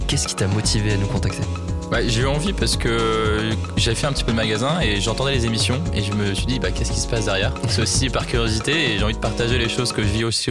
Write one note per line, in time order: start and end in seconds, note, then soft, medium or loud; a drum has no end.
0.00 0.10 F#1 loud
0.00 0.66 F#3 medium
0.00 0.64 C#4 medium
0.00 0.66 F4 medium
0.00 0.65 G#4 medium
0.00 0.66 A#4 loud
0.00 0.66 C#5 loud
0.12 0.37 D#5 medium
0.12 0.37 F#5 medium
0.12 kick loud
0.12 shaker medium
0.25 cross-stick loud
0.25 shaker soft
0.38 0.51 F5 medium
0.38 0.51 G#5 medium
0.38 cross-stick medium
0.38 open hi-hat medium
0.38 shaker medium
0.51 0.77 F#5 medium
0.51 0.76 A#5 medium
0.51 snare medium
0.51 shaker medium
0.63 1.38 F1 loud
0.63 0.85 F3 medium
0.63 0.85 C#4 medium
0.63 0.85 D#4 medium
0.63 0.85 G#4 medium
0.63 0.86 B4 loud
0.63 kick loud
0.63 shaker medium
0.78 shaker medium
0.89 1.21 F3 medium
0.89 1.21 C#4 medium
0.89 1.22 D#4 medium
0.89 1.22 G#4 medium
0.89 1.22 B4 loud
0.89 open hi-hat medium
0.89 shaker medium
1.04 shaker medium
1.16 kick medium
1.16 shaker medium
1.29 1.60 F3 medium
1.29 1.61 C#4 medium
1.29 1.61 D#4 medium
1.29 1.61 G#4 medium
1.29 1.61 C#5 loud
1.29 cross-stick medium
1.29 shaker medium
1.42 1.88 F2 loud
1.42 open hi-hat medium
1.42 shaker medium
1.56 cross-stick loud
1.56 shaker medium
1.68 1.89 F3 medium
1.68 1.89 C#4 medium
1.68 1.90 D#4 medium
1.68 1.90 G#4 medium
1.68 1.90 B4 medium
1.68 kick loud
1.68 shaker medium
1.82 shaker medium
1.94 2.17 F1 loud
1.94 2.26 F3 medium
1.94 2.26 C#4 medium
1.94 2.26 D#4 medium
1.94 2.26 G#4 medium
1.94 2.27 C#5 medium
1.94 cross-stick loud
1.94 open hi-hat soft
1.94 shaker medium
2.08 shaker medium
2.21 2.43 F1 loud
2.21 kick loud
2.21 shaker medium
2.33 2.65 F3 medium
2.33 2.65 C#4 medium
2.33 2.65 D#4 medium
2.33 2.66 G#4 medium
2.33 2.66 A#4 medium
2.33 shaker soft
2.46 2.59 G#1 loud
2.46 cross-stick loud
2.46 open hi-hat medium
2.46 shaker medium
2.60 2.71 A#1 medium
2.60 shaker medium
2.72 3.47 F1 loud
2.72 2.93 F3 medium
2.72 2.94 C#4 medium
2.72 2.94 D#4 medium
2.72 2.94 G#4 medium
2.72 2.94 C#5 loud
2.72 kick loud
2.72 shaker medium
2.86 shaker medium
2.98 3.30 F3 medium
2.98 3.30 C#4 medium
2.98 3.30 D#4 medium
2.98 3.31 G#4 medium
2.98 3.31 B4 loud
2.98 open hi-hat medium
2.98 shaker loud
3.12 shaker medium
3.25 kick medium
3.25 shaker medium
3.37 3.69 F3 medium
3.37 3.69 C#4 medium
3.37 3.70 D#4 medium
3.37 3.70 G#4 medium
3.37 3.70 C#5 loud
3.37 cross-stick medium
3.37 shaker medium
3.51 3.74 F2 loud
3.51 open hi-hat medium
3.51 shaker medium
3.64 cross-stick loud
3.64 shaker medium
3.77 4.12 F1 medium
3.77 3.90 G#4 medium
3.77 3.90 B4 medium
3.77 kick loud
3.77 shaker medium
3.90 4.03 A#4 medium
3.90 4.03 C#5 medium
3.90 mid tom loud
3.90 shaker medium
4.03 4.16 B4 medium
4.03 4.16 D#5 medium
4.03 cross-stick loud
4.03 snare medium
4.03 open hi-hat soft
4.03 shaker medium
4.17 4.28 F1 loud
4.17 4.42 C#5 medium
4.17 4.41 F5 medium
4.17 shaker medium
4.28 4.40 C#3 medium
4.28 4.40 C#4 medium
4.28 4.40 D#4 medium
4.28 4.40 F4 medium
4.28 4.41 B4 loud
4.28 4.54 G#5 medium
4.28 kick loud
4.28 clap medium
4.28 shaker medium
4.42 4.73 C#3 medium
4.42 4.74 C#4 medium
4.42 4.74 D#4 medium
4.42 4.74 F4 medium
4.42 4.74 B4 medium
4.42 cross-stick loud
4.42 snare medium
4.42 shaker soft
4.55 4.80 D#5 medium
4.55 cross-stick loud
4.55 open hi-hat medium
4.55 shaker medium
4.69 snare medium
4.69 shaker medium
4.81 5.56 F#1 loud
4.81 5.02 F#3 medium
4.81 5.02 C#4 medium
4.81 5.03 F4 medium
4.81 5.03 G#4 medium
4.81 5.03 A#4 loud
4.81 kick loud
4.81 shaker medium
4.95 shaker medium
5.07 5.39 F#3 medium
5.07 5.39 C#4 medium
5.07 5.39 F4 medium
5.07 5.39 G#4 medium
5.07 5.40 C#5 loud
5.07 open hi-hat medium
5.07 shaker loud
5.21 shaker medium
5.34 kick loud
5.34 shaker medium
5.46 5.78 F#3 medium
5.46 5.78 C#4 medium
5.46 5.78 F4 medium
5.46 5.79 G#4 medium
5.46 5.79 C#5 medium
5.46 cross-stick medium
5.46 shaker medium
5.60 6.13 F#2 loud
5.60 open hi-hat medium
5.60 shaker medium
5.73 cross-stick loud
5.73 shaker medium
5.85 6.06 F#3 medium
5.85 6.07 C#4 medium
5.85 6.07 F4 medium
5.85 6.07 G#4 medium
5.85 6.07 C#5 loud
5.85 kick loud
5.85 shaker medium
5.99 shaker medium
6.11 6.35 F#1 loud
6.11 6.43 F#3 medium
6.11 6.43 C#4 medium
6.11 6.43 F4 medium
6.11 6.44 G#4 medium
6.11 6.44 A#4 medium
6.11 cross-stick loud
6.11 open hi-hat soft
6.11 shaker medium
6.26 shaker medium
6.38 6.61 F#1 loud
6.38 kick loud
6.38 shaker medium
6.51 6.82 F#3 medium
6.51 6.82 C#4 medium
6.51 6.83 F4 medium
6.51 6.83 G#4 medium
6.51 6.83 A#4 medium
6.51 shaker soft
6.64 6.76 G#1 medium
6.64 cross-stick loud
6.64 open hi-hat medium
6.64 shaker medium
6.78 6.89 A#1 medium
6.78 shaker medium
6.89 7.64 F#1 loud
6.89 7.11 F#3 medium
6.89 7.11 C#4 medium
6.89 7.11 F4 medium
6.89 7.11 G#4 medium
6.89 7.12 C#5 medium
6.89 kick loud
6.89 shaker medium
7.04 shaker medium
7.15 7.47 F#3 medium
7.15 7.48 C#4 medium
7.15 7.48 F4 medium
7.15 7.48 G#4 medium
7.15 7.48 A#4 loud
7.15 open hi-hat medium
7.15 shaker loud
7.30 shaker medium
7.42 kick medium
7.42 shaker medium
7.55 7.86 F#3 medium
7.55 7.87 C#4 medium
7.55 7.87 F4 medium
7.55 7.87 G#4 medium
7.55 7.87 A#4 loud
7.55 cross-stick medium
7.55 shaker medium
7.68 7.91 F#2 loud
7.68 open hi-hat medium
7.68 shaker medium
7.82 cross-stick loud
7.82 shaker medium
7.94 8.29 F#1 medium
7.94 kick loud
7.94 shaker medium
8.08 shaker medium
8.20 cross-stick loud
8.20 snare medium
8.20 open hi-hat soft
8.20 shaker medium
8.34 8.45 F#1 medium
8.34 8.46 F5 medium
8.34 8.46 G#5 medium
8.34 shaker medium
8.47 8.60 F#5 medium
8.47 8.60 A#5 medium
8.47 kick loud
8.47 shaker medium
8.60 8.85 C#5 medium
8.60 8.85 F5 medium
8.60 cross-stick loud
8.60 shaker soft
8.72 9.14 G#3 medium
8.72 9.15 D#4 medium
8.72 9.15 F#4 medium
8.72 9.15 A#4 medium
8.72 9.15 B4 loud
8.72 cross-stick loud
8.72 open hi-hat medium
8.72 shaker medium
8.86 snare medium
8.86 shaker medium
8.99 9.78 G#1 loud
8.99 kick loud
8.99 shaker medium
9.12 shaker medium
9.24 9.56 G#3 medium
9.24 9.56 D#4 medium
9.24 9.57 F#4 medium
9.24 9.57 A#4 medium
9.24 9.57 C#5 loud
9.24 open hi-hat medium
9.24 shaker loud
9.38 shaker medium
9.51 kick medium
9.51 shaker medium
9.64 9.95 G#3 medium
9.64 9.95 D#4 medium
9.64 9.96 F#4 medium
9.64 9.96 A#4 medium
9.64 9.96 C#5 loud
9.64 cross-stick medium
9.64 shaker medium
9.77 10.21 G#2 loud
9.77 open hi-hat medium
9.77 shaker medium
9.90 cross-stick loud
9.90 shaker medium
10.02 10.21 G#3 medium
10.02 10.21 D#4 medium
10.02 10.21 F#4 medium
10.02 10.21 A#4 medium
10.02 10.21 C#5 loud
10.02 kick loud
10.02 shaker medium
10.17 shaker medium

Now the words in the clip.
qu'est-ce qui t'a motivé à nous contacter? Bah, j'ai eu envie parce que j'avais fait un petit peu de magasin et j'entendais les émissions et je me suis dit bah, qu'est-ce qui se passe derrière? C'est aussi par curiosité et j'ai envie de partager les choses que je vis aussi